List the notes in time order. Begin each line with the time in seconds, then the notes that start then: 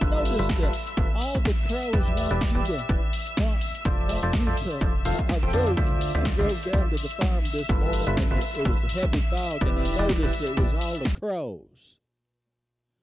Already playing: E5 E6
0.01 G1 G3 F4 A4 B4 E5, kick, closed hi-hat
0.25 open hi-hat
0.39 G1 G3 F4 A4 B4 E5, closed hi-hat
0.49 kick, snare, closed hi-hat
0.63 G1 G3 F4 A4 B4 E5
0.73 open hi-hat
0.87 closed hi-hat
0.97 G1 G3 F4 A4 B4 E5, kick, closed hi-hat
1.21 open hi-hat
1.35 kick, closed hi-hat
1.45 kick, snare, closed hi-hat
1.69 open hi-hat
1.83 closed hi-hat
1.93 E1 E3 E4 G4 B4 D5, kick, closed hi-hat
2.17 open hi-hat
2.31 E1 E3 E4 G4 B4 D5, closed hi-hat
2.41 kick, snare, closed hi-hat
2.55 E1 E3 E4 G4 B4 D5
2.65 open hi-hat
2.79 closed hi-hat
2.89 E1 E3 E4 G4 B4 D5, kick, closed hi-hat
3.13 open hi-hat
3.27 closed hi-hat
3.37 kick, snare, closed hi-hat
3.61 open hi-hat
3.75 closed hi-hat
3.85 F1 F3 F4 A4 C5 D5, kick, closed hi-hat
4.09 open hi-hat
4.23 F1 F3 F4 A4 C5 D5, closed hi-hat
4.33 kick, snare, closed hi-hat
4.47 F1 F3 F4 A4 C5 D5
4.57 open hi-hat
4.71 closed hi-hat
4.81 F1 F3 F4 A4 C5 D5, kick, closed hi-hat
5.05 F1 F3 F4 A4 C5 F5, open hi-hat
5.19 kick, closed hi-hat
5.29 kick, snare, closed hi-hat
5.43 F1 F3 F4 A4 C5 G5, closed hi-hat
5.53 F2 D3 F4 A4 C5 D5, open hi-hat
5.67 closed hi-hat
5.77 D2 D3 F4 C5 D5 E5 E6, kick, closed hi-hat
6.01 open hi-hat
6.15 D2 D3 F4 C5 D5 E5, closed hi-hat
6.25 kick, snare, closed hi-hat
6.39 D2 D3 F4 C5 D5 E5
6.49 open hi-hat
6.63 closed hi-hat
6.73 D2 D3 F4 C5 D5 E5, kick, closed hi-hat
6.97 open hi-hat
7.11 closed hi-hat
7.21 kick, snare, closed hi-hat
7.45 open hi-hat
7.59 closed hi-hat
7.69 G1 G3 F4 A4 B4 E5, kick, closed hi-hat
7.93 open hi-hat
8.07 G1 G3 F4 A4 B4 E5, closed hi-hat
8.17 kick, snare, closed hi-hat
8.31 G1 G3 F4 A4 B4 E5
8.41 open hi-hat
8.55 closed hi-hat
8.65 G1 G3 F4 A4 B4 E5, kick, closed hi-hat
8.89 open hi-hat
9.03 kick, closed hi-hat
9.13 kick, snare, closed hi-hat
9.37 open hi-hat
9.51 closed hi-hat
9.61 E1 E3 E4 G4 B4 D5, kick, closed hi-hat
9.85 open hi-hat
9.99 E1 E3 E4 G4 B4 D5, closed hi-hat
10.09 kick, snare, closed hi-hat
10.23 E1 E3 E4 G4 B4 D5
10.33 open hi-hat
10.47 closed hi-hat
10.57 E1 E3 E4 G4 B4 D5, kick, closed hi-hat
10.81 open hi-hat
10.95 closed hi-hat
11.05 kick, snare, closed hi-hat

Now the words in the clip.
noticed that all the crows want you to want want you to uh, I drove I drove down to the farm this morning and it was a heavy fog and I noticed it was all the crows.